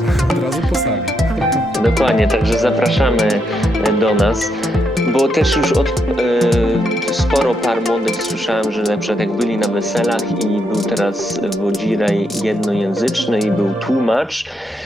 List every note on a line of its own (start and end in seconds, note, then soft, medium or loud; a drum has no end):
0.00 1.19 A#2 medium
0.00 1.19 A#3 medium
0.00 1.77 D4 medium
0.00 0.48 F4 medium
0.00 1.19 F4 medium
0.00 5.63 C5 medium
0.08 0.17 F3 loud
0.08 kick loud
0.15 0.28 F4 loud
0.15 kick medium
0.15 closed hi-hat medium
0.23 kick medium
0.30 0.35 F3 medium
0.30 snare loud
0.30 claves medium
0.52 0.63 F4 medium
0.52 closed hi-hat medium
0.63 0.72 C4 medium
0.63 kick medium
0.74 0.83 C4 loud
0.74 1.19 F5 loud
0.74 closed hi-hat medium
0.86 0.95 C4 medium
1.08 1.13 D4 medium
1.08 closed hi-hat medium
1.08 claves medium
1.19 4.75 A2 medium
1.19 1.28 E3 medium
1.19 8.31 C5 medium
1.19 1.25 E5 loud
1.19 kick loud
1.19 closed hi-hat medium
1.30 1.39 A3 medium
1.41 1.50 E3 loud
1.41 1.85 G5 loud
1.52 4.75 A3 medium
1.52 1.61 C4 medium
1.52 closed hi-hat soft
1.62 4.75 E4 medium
1.62 5.66 G4 medium
1.74 1.85 G4 medium
1.74 closed hi-hat medium
1.86 1.95 E3 loud
1.86 2.07 F5 loud
1.86 kick loud
1.97 2.06 E4 loud
1.97 closed hi-hat medium
1.97 claves medium
2.08 2.13 E3 medium
2.08 2.31 E5 loud
2.08 snare loud
2.19 kick loud
2.30 2.39 G4 loud
2.30 2.36 C5 medium
2.30 closed hi-hat medium
2.41 2.47 E3 medium
2.41 kick medium
2.52 2.61 A3 medium
2.52 2.96 D5 medium
2.52 closed hi-hat medium
2.52 claves soft
2.86 2.91 E3 loud
2.86 closed hi-hat medium
2.97 3.06 E3 medium
2.97 3.59 C5 medium
2.97 kick loud
3.08 3.17 A3 medium
3.19 3.28 E3 loud
3.19 closed hi-hat medium
3.19 claves medium
3.30 3.39 C4 medium
3.30 closed hi-hat medium
3.52 3.63 G4 medium
3.63 3.72 E3 loud
3.63 kick loud
3.63 closed hi-hat medium
3.75 3.83 E4 loud
3.75 claves medium
3.86 3.91 E3 medium
3.86 4.31 A4 loud
3.86 snare loud
3.86 closed hi-hat medium
4.08 4.17 G4 loud
4.19 4.24 E3 medium
4.19 kick medium
4.19 closed hi-hat medium
4.30 4.39 A3 medium
4.30 4.76 E4 medium
4.41 closed hi-hat medium
4.41 claves medium
4.63 4.69 E3 loud
4.63 closed hi-hat medium
4.74 4.83 F3 medium
4.74 9.72 C4 medium
4.74 4.95 A4 loud
4.74 kick loud
4.86 4.95 C4 medium
4.91 12.60 A4 medium
4.97 5.06 F3 loud
4.97 5.41 A4 loud
4.97 closed hi-hat medium
4.97 claves medium
5.00 claves soft
5.05 5.17 F4 medium
5.05 claves soft
5.08 claves soft
5.11 claves soft
5.13 claves soft
5.16 14.15 F4 medium
5.16 closed hi-hat medium
5.16 claves soft
5.30 5.41 C5 medium
5.41 5.50 F3 loud
5.41 5.63 G4 loud
5.41 kick loud
5.52 5.61 A4 loud
5.52 closed hi-hat medium
5.63 5.69 F3 medium
5.63 7.82 A4 loud
5.63 snare loud
5.63 claves medium
5.74 kick loud
5.74 closed hi-hat medium
5.86 5.95 C5 loud
5.97 6.02 F3 medium
5.97 kick medium
5.97 closed hi-hat medium
6.08 6.17 C4 medium
6.19 claves medium
6.41 6.47 F3 loud
6.41 closed hi-hat medium
6.52 6.61 F3 medium
6.52 kick loud
6.52 closed hi-hat medium
6.63 6.72 C4 medium
6.75 6.83 F3 loud
6.86 6.95 F4 medium
6.86 claves soft
6.91 claves soft
6.97 claves medium
7.02 claves medium
7.08 7.18 C5 medium
7.08 closed hi-hat medium
7.19 7.28 F3 loud
7.19 kick loud
7.30 7.39 A4 loud
7.36 closed hi-hat loud
7.41 7.47 F3 medium
7.41 snare loud
7.41 claves medium
7.63 7.72 F4 loud
7.63 closed hi-hat medium
7.75 7.84 A4 medium
7.86 7.96 F4 loud
7.86 closed hi-hat loud
8.08 8.17 F3 medium
8.08 closed hi-hat medium
8.08 claves medium
8.13 closed hi-hat medium
8.19 8.24 A4 medium
8.19 closed hi-hat medium
8.25 closed hi-hat medium
8.28 13.63 D5 medium
8.28 closed hi-hat soft
8.30 8.39 F3 medium
8.30 11.86 G3 medium
8.30 closed hi-hat medium
8.41 8.50 A#3 medium
8.52 8.61 F3 loud
8.63 8.72 D4 medium
8.63 12.63 D4 medium
8.63 closed hi-hat medium
8.74 13.07 A#4 medium
8.86 8.96 G4 medium
8.86 closed hi-hat medium
8.97 9.06 F3 medium
9.08 9.17 F4 loud
9.19 9.24 F3 medium
9.41 9.50 G4 loud
9.41 closed hi-hat medium
9.52 9.58 F3 medium
9.63 9.72 A#3 medium
9.63 closed hi-hat medium
9.97 10.02 F3 loud
9.97 closed hi-hat soft
10.04 10.17 F3 medium
10.04 closed hi-hat soft
10.12 closed hi-hat soft
10.19 10.28 A#3 medium
10.19 closed hi-hat medium
10.30 10.39 F3 medium
10.41 10.50 D4 medium
10.41 closed hi-hat loud
10.63 10.74 G4 medium
10.74 10.83 F3 loud
10.74 closed hi-hat soft
10.77 closed hi-hat soft
10.80 closed hi-hat soft
10.83 10.95 F4 loud
10.83 closed hi-hat soft
10.97 11.02 F3 medium
10.97 closed hi-hat loud
11.19 11.28 G4 loud
11.30 11.35 F3 medium
11.30 closed hi-hat medium
11.41 11.50 A#3 medium
11.52 closed hi-hat medium
11.75 11.80 F3 loud
11.75 closed hi-hat medium
11.86 14.15 A#2 medium
11.86 11.95 F3 medium
11.97 12.06 C4 medium
12.05 12.17 F3 loud
12.05 14.15 A#3 medium
12.05 closed hi-hat medium
12.16 12.28 D4 medium
12.16 14.15 C5 medium
12.30 closed hi-hat soft
12.32 closed hi-hat soft
12.35 closed hi-hat medium
12.37 closed hi-hat medium
12.39 12.52 A#4 medium
12.39 closed hi-hat medium
12.52 12.61 F3 loud
12.63 12.72 F4 loud
12.63 closed hi-hat soft
12.75 12.80 F3 medium
12.75 14.15 D5 medium
12.97 13.06 A#4 loud
13.08 13.13 F3 medium
13.08 closed hi-hat loud
13.19 13.28 C4 medium
13.41 closed hi-hat medium
13.52 13.58 F3 loud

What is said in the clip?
od razu po sali. Dokładnie, także zapraszamy e, do nas, bo też już od e, sporo par młodych słyszałem, że na przykład jak byli na weselach i był teraz wodzirej jednojęzyczny i był tłumacz,